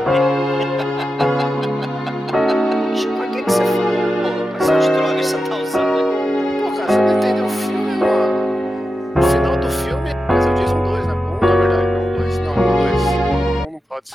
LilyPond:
<<
  \new Staff \with { instrumentName = "Grand piano" } { \time 6/8 \key des \major \tempo 4. = 53 <des' aes' c'' f''>4 r8 <des' aes' ces'' f''>4 r8 | <des' ges' a' ees''>4 r8 <ges bes aes' d''>4 r8 | <des' ges' bes' des'' ees''>4 r8 <des' ges' bes' ees''>4 r8 | <c' ges' aes' ees''>4 r8 <c' ges' aes' ees''>4 r8 |
<c f' aes' c'' des''>4 r8 <ces' f' aes' des''>4 r8 | <bes f' ges' des''>4 r8 <ges bes f' des''>4 r8 | }
  \new Staff \with { instrumentName = "Grand piano" } { \clef bass \time 6/8 \key des \major des4. des4. | r4. bes,4. | ees4. r4. | aes,4. r4. |
f4. r4. | r2. | }
  \new Staff \with { instrumentName = "String section" } { \time 6/8 \key des \major << { c''4 aes'8 aes'8 f'4 | ges'4 ges'8 aes'4 bes'8 | c''4 bes'8 bes'8 aes'4 | ges'2~ ges'8 r8 |
r2. | r4 ges'8 aes'4 bes'8 | } \\ { <f' aes'>4. <ces' f'>8 <aes ces'>4 | <a ees'>4. <d' f'>4. | ges'4. r8 des'4 | <c' ees'>2~ <c' ees'>8 r8 |
r2. | r4. <des' f'>4. | } >> }
  \new Staff \with { instrumentName = "Fingered electric bass" } { \clef bass \time 6/8 \key des \major r2. | r2. | r2. | r2. |
des,4 c,8 f,,8 ges,,8 f,,8 | ges,,4 f,,8 bes,,8 c,8 des,8 | }
>>